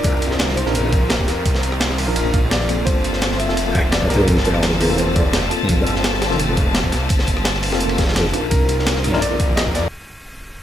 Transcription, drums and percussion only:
0.04 kick, closed hi-hat, ride
0.22 closed hi-hat, ride
0.31 snare
0.39 snare, closed hi-hat, ride
0.49 snare
0.57 cross-stick, closed hi-hat, ride
0.66 snare
0.75 closed hi-hat, ride
0.92 kick, closed hi-hat, ride
1.10 snare, closed hi-hat, ride
1.20 kick, ride
1.28 snare, closed hi-hat, ride
1.46 kick, closed hi-hat, ride
1.55 snare
1.63 closed hi-hat, ride
1.72 cross-stick
1.80 snare, closed hi-hat, ride
1.90 snare
1.98 open hi-hat, ride
2.07 ride
2.16 closed hi-hat, ride
2.34 kick, closed hi-hat, ride
2.51 snare, closed hi-hat, ride
2.61 snare
2.69 cross-stick, closed hi-hat, ride
2.87 kick, closed hi-hat, ride
3.04 closed hi-hat, ride
3.13 snare
3.22 snare, closed hi-hat, ride
3.31 snare
3.39 cross-stick, closed hi-hat, ride
3.49 snare
3.57 closed hi-hat, ride
3.75 kick, closed hi-hat, ride
3.92 snare, closed hi-hat, ride
4.02 kick, ride
4.10 snare, closed hi-hat, ride
4.28 kick, closed hi-hat, ride
4.37 snare
4.45 closed hi-hat, ride
4.54 cross-stick
4.62 snare, closed hi-hat, ride
4.72 snare
4.81 open hi-hat, ride
4.90 ride
4.98 closed hi-hat, ride
5.16 kick, closed hi-hat, ride
5.33 snare, closed hi-hat, ride
5.43 snare
5.51 cross-stick, closed hi-hat, ride
5.69 kick, closed hi-hat, ride
5.87 closed hi-hat, ride
5.95 snare
6.04 snare, closed hi-hat, ride
6.14 snare
6.22 cross-stick, snare, closed hi-hat, ride
6.31 snare
6.39 closed hi-hat, ride
6.57 kick, closed hi-hat, ride
6.74 snare, closed hi-hat, ride
6.84 kick, ride
6.92 snare, closed hi-hat, ride
7.09 kick, closed hi-hat, ride
7.19 snare
7.27 kick, closed hi-hat, ride
7.37 cross-stick
7.45 snare, closed hi-hat, ride
7.54 snare
7.63 open hi-hat, ride
7.72 snare, ride
7.80 closed hi-hat, ride
7.89 ride
7.98 kick, snare, closed hi-hat, ride
8.03 snare, ride
8.07 snare, ride
8.11 snare, ride
8.15 snare, closed hi-hat, ride
8.25 snare
8.34 cross-stick, closed hi-hat, ride
8.51 kick, closed hi-hat, ride
8.69 closed hi-hat, ride
8.79 snare
8.87 snare, closed hi-hat, ride
8.96 snare
9.04 cross-stick, closed hi-hat, ride
9.13 snare
9.22 closed hi-hat, ride
9.40 kick, closed hi-hat, ride
9.57 snare, closed hi-hat, ride
9.67 kick, ride
9.75 snare, closed hi-hat, ride

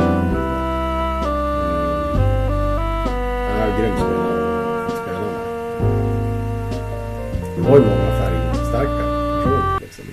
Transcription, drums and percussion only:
0.00 snare
0.29 brush sweep
1.22 brush sweep, snare, hi-hat pedal
2.13 brush sweep, snare
3.05 brush sweep, snare, hi-hat pedal
3.97 brush sweep
4.88 brush sweep, snare, hi-hat pedal
5.80 brush sweep
6.71 brush sweep, snare, hi-hat pedal
7.32 snare
7.62 brush sweep, snare
8.53 brush sweep, snare, hi-hat pedal
9.45 brush sweep

